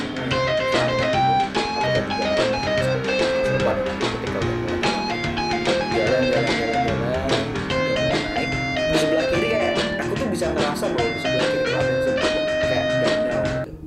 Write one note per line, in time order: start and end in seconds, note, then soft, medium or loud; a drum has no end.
0.00 0.14 F2 medium
0.00 0.14 D3 medium
0.16 0.27 F1 medium
0.16 0.30 F2 medium
0.16 0.30 C3 medium
0.16 ride medium
0.31 0.49 C2 medium
0.31 0.55 F2 medium
0.31 0.55 C3 medium
0.31 0.47 C5 loud
0.31 kick medium
0.31 snare soft
0.31 ride medium
0.47 0.60 D#5 medium
0.57 0.68 A1 medium
0.57 0.71 F2 medium
0.57 0.71 C3 medium
0.57 0.74 C5 medium
0.57 ride medium
0.72 1.00 B1 medium
0.72 0.96 F2 medium
0.72 0.96 D3 medium
0.72 0.87 D#5 medium
0.72 snare loud
0.72 ride medium
0.89 1.02 C5 medium
0.98 1.12 F2 medium
0.98 1.12 C3 medium
0.98 1.14 D#5 medium
0.98 kick medium
0.98 snare soft
0.98 ride medium
1.13 1.31 C2 medium
1.13 1.37 C3 medium
1.13 1.37 G3 medium
1.13 1.40 G5 loud
1.13 kick loud
1.13 ride medium
1.40 1.50 G2 medium
1.40 1.53 C3 medium
1.40 1.53 G3 medium
1.40 snare soft
1.40 ride medium
1.54 1.72 E2 medium
1.54 1.78 C3 medium
1.54 1.78 A3 medium
1.54 1.82 G#5 medium
1.54 snare loud
1.54 ride medium
1.80 1.91 C2 medium
1.80 1.94 C3 medium
1.80 1.94 G3 medium
1.80 1.96 D#5 medium
1.80 ride medium
1.95 2.13 G2 medium
1.95 2.19 C3 medium
1.95 2.19 G3 medium
1.95 kick medium
1.95 ride medium
2.11 2.24 G#5 medium
2.21 2.32 E2 medium
2.21 2.35 C3 medium
2.21 2.35 G3 medium
2.21 2.40 D#5 medium
2.21 ride medium
2.36 2.64 A#1 medium
2.36 2.60 C3 medium
2.36 2.60 A3 medium
2.36 snare loud
2.36 ride medium
2.40 2.52 C5 medium
2.54 2.65 G#5 medium
2.63 2.76 C3 medium
2.63 2.77 G3 medium
2.63 2.81 D#5 medium
2.63 kick medium
2.63 ride medium
2.77 2.95 C2 loud
2.77 3.01 C3 loud
2.77 3.02 G3 loud
2.77 2.95 C5 loud
2.77 kick loud
2.77 ride medium
2.95 3.06 A#4 medium
3.04 3.14 G2 medium
3.04 3.17 C3 medium
3.04 3.17 G3 medium
3.04 snare soft
3.04 ride medium
3.09 3.87 C5 loud
3.18 3.36 E2 medium
3.18 3.42 C3 medium
3.18 3.42 A3 medium
3.18 snare loud
3.18 ride medium
3.45 3.55 C2 medium
3.45 3.58 C3 medium
3.45 3.58 G3 medium
3.45 ride medium
3.59 3.77 G2 loud
3.59 3.83 C3 medium
3.59 3.83 G3 loud
3.59 kick loud
3.59 ride medium
3.85 3.96 E2 medium
3.85 3.99 C3 medium
3.85 3.99 G3 medium
3.85 snare soft
3.85 ride medium
4.00 4.28 A#1 medium
4.00 4.24 C3 medium
4.00 4.24 A3 loud
4.00 snare loud
4.00 ride medium
4.26 4.40 C3 medium
4.26 4.40 G3 medium
4.26 kick medium
4.26 ride medium
4.41 4.59 A#1 loud
4.41 4.65 A#2 medium
4.41 4.65 F3 loud
4.41 kick loud
4.41 ride medium
4.67 4.77 F2 medium
4.67 4.80 A#2 medium
4.67 4.81 F3 medium
4.67 ride medium
4.82 5.00 D2 medium
4.82 5.06 A#2 medium
4.82 5.06 G3 medium
4.82 5.10 G#5 loud
4.82 snare loud
4.82 ride medium
5.08 5.19 A#1 medium
5.08 5.22 A#2 medium
5.08 5.22 F3 medium
5.08 5.24 F5 medium
5.08 ride medium
5.23 5.41 F2 loud
5.23 5.47 A#2 medium
5.23 5.48 F3 loud
5.23 kick loud
5.23 ride medium
5.38 5.53 G#5 medium
5.49 5.60 D2 medium
5.49 5.63 A#2 medium
5.49 5.63 F3 medium
5.49 5.65 F5 medium
5.49 ride medium
5.64 6.06 G1 medium
5.64 5.88 A#2 medium
5.64 5.89 G3 medium
5.64 5.79 C5 medium
5.64 snare loud
5.64 ride medium
5.81 5.94 G#5 medium
5.90 6.04 A#2 medium
5.90 6.04 F3 medium
5.90 6.07 F5 medium
5.90 kick medium
5.90 snare soft
5.90 ride medium
6.05 6.23 F1 loud
6.05 6.29 F2 loud
6.05 6.30 C3 loud
6.05 6.20 C5 loud
6.05 kick loud
6.05 ride medium
6.23 6.35 C5 medium
6.31 6.42 C2 medium
6.31 6.45 F2 medium
6.31 6.45 C3 medium
6.31 snare soft
6.31 ride medium
6.37 6.88 F5 loud
6.47 6.64 A1 medium
6.47 6.70 F2 medium
6.47 6.71 D3 medium
6.47 snare loud
6.47 ride medium
6.72 6.83 F1 loud
6.72 6.86 F2 medium
6.72 6.86 C3 medium
6.72 ride medium
6.87 7.05 C2 medium
6.87 7.11 C3 medium
6.87 7.11 G3 loud
6.87 kick loud
6.87 ride medium
7.13 7.24 E2 medium
7.13 7.27 C3 medium
7.13 7.28 G3 medium
7.13 ride medium
7.28 7.70 A#1 medium
7.28 7.52 C3 medium
7.28 7.52 A3 loud
7.28 snare loud
7.28 ride medium
7.54 7.68 C3 medium
7.54 7.68 G3 medium
7.54 kick medium
7.54 snare soft
7.54 ride medium
7.69 7.88 F1 medium
7.69 7.93 F2 medium
7.69 7.93 C3 medium
7.69 7.95 C5 loud
7.69 kick loud
7.69 closed hi-hat medium
7.96 8.06 C2 medium
7.96 8.09 F2 medium
7.96 8.09 C3 medium
7.96 8.11 D#5 medium
7.96 closed hi-hat medium
8.10 8.29 A1 medium
8.10 8.34 F2 medium
8.10 8.35 D3 medium
8.10 8.36 F5 loud
8.10 snare loud
8.10 closed hi-hat medium
8.37 8.47 F1 medium
8.37 8.50 F2 medium
8.37 8.51 C3 medium
8.37 8.77 F5 loud
8.37 closed hi-hat medium
8.52 8.70 C2 medium
8.52 8.76 F2 medium
8.52 8.76 C3 medium
8.52 kick loud
8.52 closed hi-hat medium
8.77 8.88 A1 medium
8.77 8.91 F2 medium
8.77 8.92 C3 medium
8.77 9.20 D#5 medium
8.77 closed hi-hat medium
8.92 9.34 A1 medium
8.92 9.16 F2 medium
8.92 9.17 D3 medium
8.92 snare loud
8.92 closed hi-hat medium
9.18 9.32 F2 medium
9.18 9.32 C3 medium
9.18 9.33 C5 medium
9.18 closed hi-hat medium
9.33 9.52 A#1 medium
9.33 9.57 A#2 medium
9.33 9.57 F3 medium
9.33 9.97 D5 medium
9.33 kick loud
9.33 closed hi-hat medium
9.59 9.71 F2 medium
9.59 9.73 A#2 medium
9.59 9.74 F3 medium
9.59 closed hi-hat medium
9.74 9.93 D2 medium
9.74 9.99 A#2 medium
9.74 9.99 G3 medium
9.74 snare loud
9.74 closed hi-hat medium
10.00 10.11 A#1 medium
10.00 10.14 A#2 medium
10.00 10.15 F3 medium
10.00 closed hi-hat medium
10.15 10.34 F2 medium
10.15 10.39 A#2 medium
10.15 10.40 F3 medium
10.15 kick medium
10.15 closed hi-hat medium
10.41 10.52 D2 medium
10.41 10.55 A#2 medium
10.41 10.56 F3 medium
10.41 closed hi-hat medium
10.56 10.98 G#1 medium
10.56 10.81 A#2 medium
10.56 10.81 G3 medium
10.56 snare medium
10.56 closed hi-hat medium
10.83 10.97 A#2 medium
10.83 10.97 F3 medium
10.83 closed hi-hat medium
10.98 11.16 F1 loud
10.98 11.22 F2 medium
10.98 11.22 C3 loud
10.98 11.23 F5 loud
10.98 kick medium
10.98 closed hi-hat medium
11.24 11.34 C2 medium
11.24 11.37 F2 medium
11.24 11.38 C3 medium
11.24 11.41 D#5 loud
11.24 closed hi-hat medium
11.38 11.57 A1 medium
11.38 11.63 F2 medium
11.38 11.63 D3 medium
11.38 11.65 C5 medium
11.38 snare loud
11.38 closed hi-hat medium
11.65 11.76 F1 medium
11.65 11.79 F2 medium
11.65 11.79 C3 medium
11.65 12.20 C5 medium
11.65 closed hi-hat medium
11.80 11.98 C2 medium
11.80 12.04 F2 medium
11.80 12.04 C3 medium
11.80 kick loud
11.80 closed hi-hat medium
12.06 12.17 A1 medium
12.06 12.20 F2 medium
12.06 12.20 C3 medium
12.06 closed hi-hat medium
12.17 12.45 F2 medium
12.17 12.21 D5 medium
12.17 12.47 D#5 loud
12.17 closed hi-hat medium
12.22 12.49 D#2 medium
12.22 12.45 D3 medium
12.22 snare loud
12.47 12.61 F2 medium
12.47 12.61 C3 medium
12.47 12.60 D#5 medium
12.47 closed hi-hat medium
12.62 12.80 F1 medium
12.62 12.86 F2 medium
12.62 12.87 C3 medium
12.62 13.64 D#5 loud
12.62 kick loud
12.62 closed hi-hat medium
12.89 12.99 C2 medium
12.89 13.02 F2 medium
12.89 13.03 C3 medium
12.89 closed hi-hat medium
13.03 13.21 A1 medium
13.03 13.27 F2 medium
13.03 13.27 D3 medium
13.03 snare loud
13.03 closed hi-hat medium
13.29 13.40 F1 medium
13.29 13.42 F2 medium
13.29 13.43 C3 medium
13.29 closed hi-hat medium
13.44 13.63 C2 medium
13.44 13.64 F2 medium
13.44 13.64 C3 medium
13.44 kick loud
13.44 snare soft
13.44 closed hi-hat medium